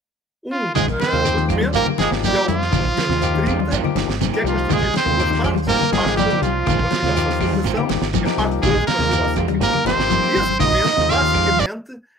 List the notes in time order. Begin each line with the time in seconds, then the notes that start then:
0.52 F4
0.75 A#1 D#3 G#3 C4 F4 G#4, muted clean electric guitar stroke, kick, closed hi-hat, low conga, claves, shekere
0.88 muted clean electric guitar stroke, kick, closed hi-hat, high conga
1.00 C4 C5, muted clean electric guitar stroke, snare, closed hi-hat, high conga, shekere
1.12 D#2 C3 G#3 C4 F4, closed hi-hat
1.23 F3 A#3 D#4 G4, muted clean electric guitar stroke, closed hi-hat, claves, shekere
1.37 D#3, muted clean electric guitar stroke, closed hi-hat
1.49 F2 D#3 G#3 C4 F4, kick, closed hi-hat, claves, shekere
1.61 D#2 G3, muted clean electric guitar stroke, closed hi-hat, high conga
1.73 G#1 D#3 F3 A#3 C4 D#4 G4 A#4, closed hi-hat, shekere
1.86 muted clean electric guitar stroke, high conga, low conga, claves
1.98 G1 D#3 F3 G#3 A#3 D#4 G4 G#4, muted clean electric guitar stroke, snare, closed hi-hat, high conga, shekere
2.11 G#1, snare
2.24 D#3 G3 A#3 G4, muted clean electric guitar stroke, closed hi-hat, high conga, shekere
2.36 closed hi-hat, claves
2.48 F2 F3 G3 F4, muted clean electric guitar stroke, closed hi-hat, high conga, shekere
2.62 snare
2.72 A#1 D#3 C4 F4, muted clean electric guitar stroke, kick, closed hi-hat, low conga, claves, shekere
2.85 muted clean electric guitar stroke, kick
2.97 muted clean electric guitar stroke, snare, closed hi-hat, high conga, shekere
3.09 D#2 C3 G#3 C4 F4, snare, closed hi-hat
3.22 F3 A#3 D#4 G4, muted clean electric guitar stroke, closed hi-hat, claves, shekere
3.34 D#3, muted clean electric guitar stroke
3.46 F2 D#3 G#3 C4 F4, kick, closed hi-hat, claves, shekere
3.59 D#2 G3, muted clean electric guitar stroke, high conga
3.71 G#1 D#3 A#3 C4 G4, closed hi-hat, shekere
3.83 F3 A#3 D#4 G4, muted clean electric guitar stroke, high conga, low conga, claves
3.95 G1 D#3, muted clean electric guitar stroke, snare, closed hi-hat, high conga, shekere
4.08 G#1, snare, closed hi-hat
4.21 C3 D#3 A#3 C4 G4, snare, closed hi-hat, high conga, shekere
4.33 F3 A#3 D#4 G4, closed hi-hat, claves
4.44 C2 F3 G3, muted clean electric guitar stroke, closed hi-hat, shekere
4.48 F4
4.59 closed hi-hat
4.69 A#1 D#3 G#3 C4 F4 G#4, kick, closed hi-hat, low conga, claves, shekere
4.82 muted clean electric guitar stroke, kick, closed hi-hat
4.93 muted clean electric guitar stroke, muted fingered electric bass stroke, snare, closed hi-hat, high conga, shekere
4.97 C4 C5
5.06 D#2 C3 G#3 C4 F4, closed hi-hat
5.19 F3 A#3 D#4 G4, muted clean electric guitar stroke, closed hi-hat, claves, shekere
5.31 D#3, muted clean electric guitar stroke, snare, closed hi-hat
5.43 F2 D#3 G#3 C4 F4, kick, closed hi-hat, claves, shekere
5.55 D#2 G3, muted clean electric guitar stroke, closed hi-hat, high conga
5.67 G#1 D#3 F3 A#3 C4 D#4 G4 A#4, muted clean electric guitar stroke, closed hi-hat, shekere
5.80 muted clean electric guitar stroke, high conga, low conga, claves
5.91 G1 F3 G3 G#3 A#3 D#4 G4 G#4, muted clean electric guitar stroke, snare, closed hi-hat, high conga, shekere
6.04 G#1, snare
6.17 D#3 F3 G3 A#3 C4 G4, closed hi-hat, high conga, shekere
6.30 closed hi-hat, low conga, claves
6.42 C2 F3 G3 F4, muted clean electric guitar stroke, closed hi-hat, high conga, shekere
6.66 A#1 D#3 G#3 C4 F4, kick, closed hi-hat, low conga, claves, shekere
6.79 muted clean electric guitar stroke, kick
6.91 muted fingered electric bass stroke, muted clean electric guitar stroke, snare, closed hi-hat, high conga, shekere
7.02 D#2 C3 G#3 C4 F4, snare, closed hi-hat
7.16 F3 A#3 D#4 G4, muted clean electric guitar stroke, snare, closed hi-hat, claves, shekere
7.28 D#3, muted clean electric guitar stroke, snare
7.40 F2 D#3 G#3 C4 F4, kick, open hi-hat, claves, shekere
7.52 D#2 G3, muted clean electric guitar stroke, high conga
7.64 G#1 D#3 A#3 C4 G4, closed hi-hat, shekere
7.77 F3 A#3 D#4 G4, muted clean electric guitar stroke, low conga, claves
7.89 G1 D#3, muted clean electric guitar stroke, snare, closed hi-hat, high conga, shekere
8.00 G#1, snare, closed hi-hat
8.13 D#3 F3 A#3 C4 G4, kick, closed hi-hat, high conga, shekere
8.25 F3 A#3 D#4 G4, snare, closed hi-hat, claves
8.38 C2 G3, muted clean electric guitar stroke, snare, closed hi-hat, shekere
8.51 closed hi-hat
8.62 A#1 D#3 G#3 C4 F4 G#4, kick, closed hi-hat, low conga, claves, shekere
8.75 muted clean electric guitar stroke, kick, closed hi-hat
8.87 A#3 A#4, muted clean electric guitar stroke, snare, closed hi-hat, high conga, shekere
8.98 D#2 C3 G#3 C4 F4, snare, closed hi-hat
9.11 F3 A#3 D#4 G4, muted clean electric guitar stroke, closed hi-hat, claves, shekere
9.24 D#3, muted clean electric guitar stroke, closed hi-hat
9.36 F2 D#3 G#3 C4 F4, kick, closed hi-hat, claves, shekere
9.47 D#2 G3, muted clean electric guitar stroke, closed hi-hat, high conga
9.60 G#1 D#3 F3 A#3 C4 D#4 G4 A#4, closed hi-hat, shekere
9.73 muted clean electric guitar stroke, high conga, low conga, claves
9.84 G1 D#3 F3 A#3 C4 D#4 G4 C5, muted clean electric guitar stroke, snare, closed hi-hat, high conga, shekere
9.97 G#1, snare
10.10 D#3 F3 A#3 C4 G4, closed hi-hat, high conga, shekere
10.23 closed hi-hat, claves
10.35 G#1 G3, muted clean electric guitar stroke, closed hi-hat, shekere
10.48 high conga
10.59 A#1 D#3 C4 D#4 F4 D#5, muted clean electric guitar stroke, kick, closed hi-hat, low conga, claves, shekere
10.72 muted clean electric guitar stroke, kick
10.84 muted clean electric guitar stroke, snare, closed hi-hat, high conga, shekere
10.97 D#2 C3 G#3 C4 F4, snare, closed hi-hat
11.09 F3 A#3 D#4 F4 G4 F5, muted clean electric guitar stroke, closed hi-hat, claves, shekere
11.21 D#3, muted clean electric guitar stroke
11.34 F2 D#3 G#3 C4 F4, kick, closed hi-hat, claves, shekere
11.46 D#2 G3, muted clean electric guitar stroke, high conga
11.59 G#1 D#3 A#3 C4 D4 G4 D5, closed hi-hat, shekere